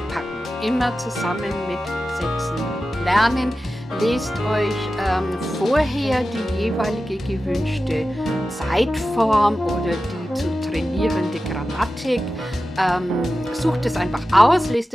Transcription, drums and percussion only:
0.09 kick soft
0.09 ride medium
0.45 hi-hat pedal medium
0.45 ride medium
0.68 ride soft
0.80 kick soft
0.80 ride medium
1.15 cross-stick medium
1.15 hi-hat pedal medium
1.15 ride medium
1.38 ride soft
1.51 kick soft
1.51 ride medium
1.87 hi-hat pedal medium
1.87 ride medium
2.09 ride soft
2.21 kick soft
2.21 ride medium
2.57 cross-stick medium
2.57 hi-hat pedal medium
2.57 ride medium
2.93 kick soft
2.93 ride medium
3.16 snare medium
3.16 ride medium
3.29 hi-hat pedal medium
3.51 ride soft
3.64 kick soft
3.64 ride medium
3.99 cross-stick medium
3.99 hi-hat pedal medium
3.99 ride medium
4.35 kick soft
4.35 ride medium
4.70 hi-hat pedal medium
4.70 ride medium
4.93 ride soft
5.05 kick soft
5.05 ride medium
5.41 snare soft
5.41 hi-hat pedal medium
5.53 snare medium
5.64 snare medium
5.76 kick medium
5.76 crash medium
6.12 kick soft
6.12 hi-hat pedal medium
6.12 ride medium
6.24 snare soft
6.35 snare soft
6.35 ride soft
6.48 kick soft
6.48 ride medium
6.84 kick soft
6.84 hi-hat pedal medium
6.84 ride medium
7.19 kick soft
7.19 ride medium
7.54 kick soft
7.54 hi-hat pedal medium
7.54 ride medium
7.77 ride soft
7.90 kick soft
7.90 ride medium
8.26 kick soft
8.26 hi-hat pedal medium
8.26 ride medium
8.61 kick soft
8.61 ride medium
8.97 kick soft
8.97 hi-hat pedal medium
8.97 ride medium
9.20 ride soft
9.33 kick soft
9.33 ride medium
9.68 kick soft
9.68 hi-hat pedal medium
9.68 ride medium
9.91 snare medium
10.04 kick soft
10.04 ride medium
10.39 kick soft
10.39 hi-hat pedal medium
10.39 ride medium
10.61 ride soft
10.74 kick soft
10.74 snare soft
10.74 ride medium
10.97 kick medium
11.10 kick soft
11.10 hi-hat pedal medium
11.10 ride medium
11.22 snare soft
11.33 snare soft
11.33 ride soft
11.46 kick soft
11.46 ride medium
11.68 snare soft
11.81 kick soft
11.81 hi-hat pedal medium
11.81 ride medium
12.04 ride medium
12.17 kick soft
12.17 ride medium
12.52 kick soft
12.52 hi-hat pedal medium
12.52 ride medium
12.75 ride medium
12.88 kick soft
12.88 ride medium
13.23 kick soft
13.23 hi-hat pedal medium
13.23 ride medium
13.47 ride soft
13.59 kick soft
13.59 ride medium
13.94 kick soft
13.94 hi-hat pedal medium
13.94 ride medium
14.17 ride medium
14.29 kick soft
14.29 ride medium
14.64 kick soft
14.64 hi-hat pedal medium
14.64 ride medium

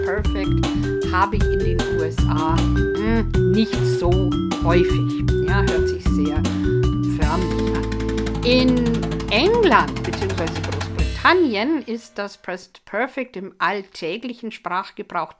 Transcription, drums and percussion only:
0.05 closed hi-hat soft
0.24 kick medium
0.24 closed hi-hat medium
0.44 closed hi-hat medium
0.63 snare medium
0.63 closed hi-hat medium
0.82 snare soft
0.82 closed hi-hat medium
1.01 closed hi-hat medium
1.21 closed hi-hat medium
1.40 kick loud
1.40 closed hi-hat medium
1.59 closed hi-hat medium
1.79 snare medium
1.79 closed hi-hat medium
1.98 closed hi-hat medium
2.18 kick medium
2.18 closed hi-hat medium
2.38 snare soft
2.38 closed hi-hat medium
2.58 snare medium
2.58 closed hi-hat medium
2.77 closed hi-hat medium
2.96 closed hi-hat medium
3.15 closed hi-hat medium
3.34 kick loud
3.34 closed hi-hat medium
3.54 closed hi-hat medium
3.73 snare loud
3.73 closed hi-hat medium
3.92 snare soft
3.92 closed hi-hat medium
4.12 kick medium
4.12 closed hi-hat medium
4.31 closed hi-hat medium
4.51 snare loud
4.51 closed hi-hat medium
4.70 closed hi-hat medium
4.89 closed hi-hat medium
5.09 closed hi-hat medium
5.28 kick loud
5.28 closed hi-hat medium
5.48 closed hi-hat medium
5.67 snare medium
5.67 closed hi-hat medium
5.87 closed hi-hat medium
6.06 kick medium
6.06 closed hi-hat medium
6.25 closed hi-hat medium
6.45 snare loud
6.45 closed hi-hat medium
6.64 closed hi-hat medium
6.83 kick medium
6.83 closed hi-hat medium
7.03 closed hi-hat medium
7.22 kick medium
7.22 crash medium
7.41 high tom soft
7.50 high tom soft
7.58 high tom soft
7.67 high tom soft
7.74 high tom soft
7.83 high tom soft
7.92 high tom soft
8.00 high tom soft
8.08 high tom soft
8.17 high tom soft
8.26 high tom medium
8.34 mid tom medium
8.42 mid tom medium
8.51 mid tom medium
8.59 mid tom medium
8.68 mid tom medium
8.76 mid tom medium
8.86 mid tom medium
8.94 mid tom medium
9.02 mid tom medium
9.11 mid tom medium
9.19 mid tom medium
9.28 mid tom medium
9.36 mid tom medium
9.46 mid tom medium
9.54 mid tom medium
9.63 mid tom medium
9.71 mid tom medium
9.79 mid tom medium
9.87 mid tom medium
9.96 mid tom medium
10.04 floor tom medium
10.13 floor tom medium
10.21 floor tom medium
10.29 floor tom medium
10.37 floor tom medium
10.47 floor tom medium
10.55 floor tom medium
10.63 floor tom medium
10.72 floor tom medium
10.81 floor tom medium
10.99 kick loud
10.99 crash medium

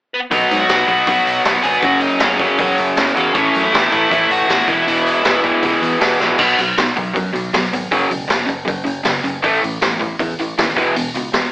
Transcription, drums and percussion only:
0.31 kick medium
0.31 open hi-hat medium
0.51 open hi-hat medium
0.69 snare loud
0.69 open hi-hat medium
0.88 kick medium
0.88 open hi-hat soft
1.07 kick loud
1.07 open hi-hat medium
1.27 open hi-hat medium
1.45 snare loud
1.45 open hi-hat medium
1.63 open hi-hat medium
1.82 kick loud
1.82 open hi-hat medium
2.01 open hi-hat medium
2.20 snare loud
2.20 open hi-hat medium
2.39 kick medium
2.39 open hi-hat soft
2.58 kick medium
2.58 open hi-hat medium
2.78 open hi-hat soft
2.97 snare loud
2.97 open hi-hat medium
3.17 open hi-hat soft
3.35 kick loud
3.35 open hi-hat medium
3.54 open hi-hat soft
3.74 snare loud
3.74 open hi-hat medium
3.92 kick medium
3.92 open hi-hat medium
4.11 kick loud
4.11 open hi-hat medium
4.31 open hi-hat medium
4.50 snare loud
4.50 open hi-hat medium
4.68 kick loud
4.68 open hi-hat medium
4.88 open hi-hat medium
5.06 open hi-hat medium
5.25 snare loud
5.25 open hi-hat medium
5.44 kick medium
5.44 open hi-hat soft
5.63 kick loud
5.63 open hi-hat medium
5.83 open hi-hat medium
6.01 snare loud
6.01 open hi-hat medium
6.21 snare medium
6.39 kick loud
6.39 crash loud
6.59 open hi-hat medium
6.78 snare loud
6.78 open hi-hat medium
6.97 kick medium
6.97 open hi-hat medium
7.16 kick loud
7.16 open hi-hat medium
7.35 open hi-hat medium
7.54 snare loud
7.54 open hi-hat medium
7.73 open hi-hat medium
7.92 kick loud
7.92 open hi-hat medium
8.11 open hi-hat medium
8.30 snare loud
8.30 open hi-hat medium
8.49 kick medium
8.49 open hi-hat medium
8.68 kick loud
8.68 open hi-hat medium
8.86 open hi-hat medium
9.05 snare loud
9.05 open hi-hat medium
9.25 open hi-hat medium
9.44 kick loud
9.44 open hi-hat medium
9.64 open hi-hat medium
9.82 snare loud
9.82 open hi-hat medium
10.01 kick medium
10.01 open hi-hat medium
10.19 kick loud
10.19 open hi-hat medium
10.39 open hi-hat medium
10.58 snare loud
10.58 open hi-hat medium
10.77 kick loud
10.77 open hi-hat medium
10.96 open hi-hat medium
11.15 open hi-hat medium
11.33 snare loud
11.33 open hi-hat medium

